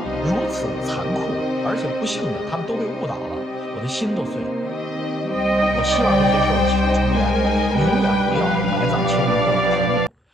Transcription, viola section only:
X:1
M:4/4
L:1/8
Q:1/4=48
K:Cm
V:1 name="Viola section"
[G,E] [E,C] C A, G, C B, C | e d c B =B2 d2 |]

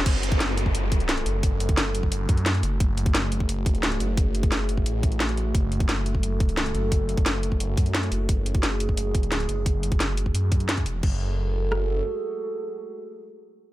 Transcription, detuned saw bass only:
X:1
M:4/4
L:1/8
Q:1/4=175
K:F#m
V:1 name="Detuned saw bass" clef=bass
F,,,2 F,,,4- F,,, F,,,- | F,,,4 F,,, F,,2 F,,, | F,,,2 F,,,4- F,,, F,,,- | F,,,4 A,,,4 |
F,,,2 F,,,4- F,,, F,,,- | F,,,4 F,,, F,,2 F,,, | F,,,2 F,,,4- F,,, F,,,- | F,,,4 F,,3 E,,, |
F,,,6 z2 | z8 |]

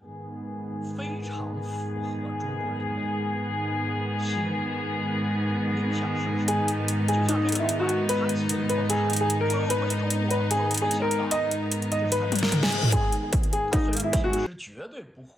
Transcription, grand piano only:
X:1
M:4/4
L:1/16
Q:"Swing 16ths" 1/4=149
K:G#m
V:1 name="Grand piano"
z16 | z16 | z16 | z16 |
G2 z4 G z D2 z E z F2 z | B2 z4 B z G2 z G z A2 z | B2 z4 B z G2 z G z A2 z | d2 z4 d z B2 z A z G2 z |
G2 z4 G z D2 z E z F2 z |]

